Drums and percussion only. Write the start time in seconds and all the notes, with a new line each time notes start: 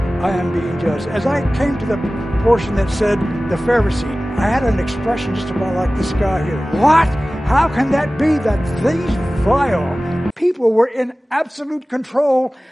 0.27 closed hi-hat
0.42 snare
0.57 closed hi-hat
0.86 snare, clap, closed hi-hat
1.16 closed hi-hat
1.45 kick, closed hi-hat
1.75 closed hi-hat
2.04 snare, clap, closed hi-hat
2.33 kick, closed hi-hat
2.63 closed hi-hat
2.77 kick, snare
2.92 closed hi-hat
3.21 snare, clap, closed hi-hat
3.50 closed hi-hat
3.80 kick, closed hi-hat
4.09 closed hi-hat
4.37 kick, snare, clap, closed hi-hat
4.67 kick, clap, closed hi-hat
4.97 closed hi-hat
5.27 closed hi-hat
5.55 snare, clap, closed hi-hat
5.85 kick
6.00 snare
6.15 kick, crash
6.44 closed hi-hat
6.72 snare, clap, closed hi-hat
7.03 kick, closed hi-hat
7.32 closed hi-hat
7.47 kick
7.61 closed hi-hat
7.91 snare, clap, closed hi-hat
8.21 closed hi-hat
8.50 kick, closed hi-hat
8.79 closed hi-hat
9.08 kick, snare, clap, closed hi-hat
9.38 kick, closed hi-hat
9.67 closed hi-hat
9.97 closed hi-hat
10.26 snare, clap, closed hi-hat